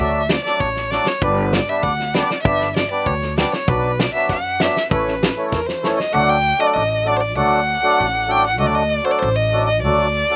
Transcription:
0.00 D2 F#3 A3 D4 E5
0.29 D5, snare
0.44 F#3 A3 D4 D5, snare
0.60 A1 C#5, kick
0.76 snare
0.91 F#3 A3 D4 D5, snare
1.06 C#5, snare
1.21 G1 G3 B3 D4 B4, kick
1.53 D5, snare
1.69 G3 B3 D4 E5
1.83 D2 F#5, kick
2.00 snare
2.14 G3 B3 D4 D5, snare
2.30 snare
2.43 G1 G3 B3 D4 E5, kick
2.61 snare
2.76 D5, snare
2.91 G3 B3 D4 D5
3.06 D2 C#5, kick
3.22 snare
3.38 G3 B3 D4 D5, snare
3.53 C#5, snare
3.67 B1 F#3 B3 D4 B4, kick
4.00 D5, snare
4.14 F#3 B3 D4 E5
4.29 F#2 F#5, kick, snare
4.60 F#3 B3 D4 E5, snare
4.76 snare
4.91 A1 E3 A3 C#4 B4, kick
5.08 snare
5.23 snare
5.36 E3 A3 C#4
5.51 E2 A#4, kick, snare
5.66 C5, snare
5.83 E3 A3 C#4, snare
5.98 D#5, snare
6.13 D2 F#3 A3 D4 F#5
6.29 G5
6.59 F#3 A3 D4 D#5
6.67 D5
6.74 A1 D#5
7.05 F#3 A3 D4 D5
7.17 C5 D5
7.36 D2 F#3 A3 D4 F#5
7.83 F#3 A3 D4
8.00 A1
8.28 F#3 A3 D4 G5
8.47 F#5
8.58 D2 F#3 A3 D4 D#5
8.67 D5
8.75 D#5
8.90 D5
9.04 F#3 A3 D4 C5
9.11 D5
9.19 A1 C5
9.36 D#5
9.53 F#3 A3 D4
9.67 D#5
9.82 D2 F#3 A3 D4 D5
10.30 F#3 A3 D4

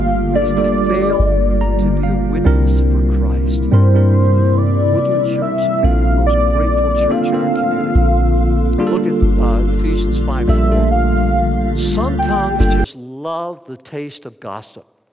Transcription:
Already playing: G1 D3 G3 A3 A#3 D4 F4 G4 F5
0.33 G3 A#3 D4 F4 A4 D5
0.56 G3 A#3 D4 F4 A4
1.19 G1
1.61 A#5
2.03 F5
2.44 C2 C3 G3 C4 D4 E4 A#4
3.71 G2 G3 C4 D4 E4 A#4 C5
3.94 G3 C4 D4 E4 A#4
4.57 D5
5.42 E5
5.83 A#1 D3 A#3 C4 D4 F4 A4 F5
6.26 D5
7.09 A#3 C4 D4 F4 A4 F5
7.32 A#3 C4 D4 F4 A4
7.95 A#1
8.78 G3 A#3 D4 F4 G#4
8.87 A4
9.21 G1
10.06 A#1
10.47 A#1 G3 A#3 D4 F4 A4 E5
10.70 G3 A3 D4 F4 A4
10.77 A#3
10.91 F5
11.98 D2
12.18 G5
12.29 A#1
12.59 G1 G3 A#3 D4 F4 A4 G5

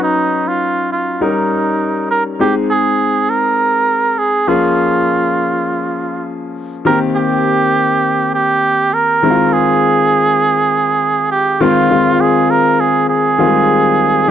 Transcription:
Already playing: F#3 C#4 D#4 B4
0.03 D#4
0.48 F4
0.92 F4
1.21 G3 C#4 D#4 A#4
2.11 A#4
2.39 G#3 C4 D#4 G4 G#4
2.70 G#4
3.30 A#4
4.18 G#4
4.47 F3 A#3 C#4 F4 G#4
6.85 D#3 A#3 C4 G4 A#4
7.16 G4
8.35 G4
8.94 A#4
9.23 D#3 G#3 C4 E4
9.30 F4
9.53 G#4
11.32 G4
11.60 D#3 G#3 C4 F4
11.90 D#3 G#3 C4 F4
12.21 G#4
12.51 A#4
12.80 G#4
13.10 G#4
13.38 D#3 G3 C4 F4
13.45 G#3

